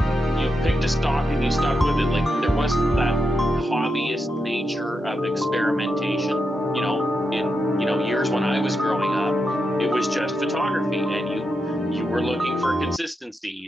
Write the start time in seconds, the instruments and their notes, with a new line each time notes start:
Already playing: ambient pad G4
0.00 808-style bass D#1, ambient pad D#3 A#3 D4 F4
0.68 808-style bass D#1
1.58 synth bell D#6
1.81 808-style bass D#1, synth bell C6
2.26 synth bell D6
2.48 808-style bass D#1
2.72 synth bell D#6
2.93 808-style bass D#1
3.39 synth bell C6
3.61 ambient pad C3 G3 D4 D#4 A4
5.18 synth bell D#6
5.42 synth bell C6
5.87 synth bell D6
6.31 synth bell D#6
6.77 synth bell D6
7.00 synth bell D#6
8.79 synth bell D#6
9.02 synth bell C6
9.47 synth bell D6
9.92 synth bell D#6
10.60 synth bell C6
10.83 ambient pad F2 F3 A#3 G4
12.40 synth bell D#6
12.63 synth bell C6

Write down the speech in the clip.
you picked a stock and you stuck with it. Like there wasn't that hobbyist nature of experimentation you know in you know years when i was growing up it was just photography and you you were looking for consistency.